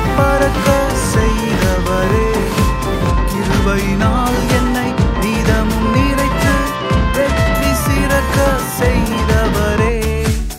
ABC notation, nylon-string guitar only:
X:1
M:12/8
L:1/8
Q:3/8=121
K:Cmix
V:1 name="Nylon-string guitar"
[CEG] z [CEG] z2 [CEG] [F,B,DB] z [F,B,DB] z2 [B,DB] | [G,CEG] z [G,CEG] z2 [G,CEG] [F,CFA] z [F,CFA] z2 [F,CFA] | [G,CEG] z [G,CEG] z2 [G,CEG] [F,B,DB] z [F,B,DB] z2 [F,B,DB] | [G,CEG] z [G,CE] z2 [G,CEG] [F,CFA] z [F,CFA] z2 [F,CFA] |
[G,CEG] z [G,CEG] z2 [G,CEG] [F,B,DB] z [F,B,DB] z2 [F,B,DB] |]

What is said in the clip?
பறக்க செய்தவரே. கிருபையினால் என்னை நீதமும் நிறைத்து வெற்றி சிறக்க செய்தவரே.